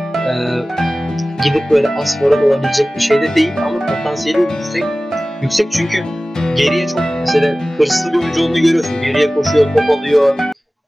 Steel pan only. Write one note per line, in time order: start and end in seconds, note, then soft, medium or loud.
0.00 0.13 D5 medium
0.14 0.66 E5 medium
0.70 0.77 F#5 medium
0.78 1.21 G5 medium
1.39 1.87 G5 medium
1.85 2.28 E5 medium
2.32 2.64 D5 medium
2.64 3.11 G5 medium
3.10 3.57 E5 medium
3.57 3.81 D5 medium
3.81 3.87 F#5 medium
3.88 4.30 E5 medium
4.34 4.81 C#5 medium
4.81 5.12 D5 medium
5.12 6.00 E5 medium
6.67 6.95 D5 medium
6.97 7.29 E5 medium
7.28 7.92 G5 medium
7.90 8.48 F#5 medium
9.14 9.46 D5 medium
9.46 9.74 E5 medium
9.78 10.41 G5 medium
10.39 10.53 F#5 medium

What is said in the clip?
e, gidip böyle az forvet olabilecek bir şey de değil ama potansiyeli yüksek. Yüksek çünkü geriye çok mesela hırslı bir oyuncu olduğunu görüyorsun. Geriye koşuyor, top alıyor.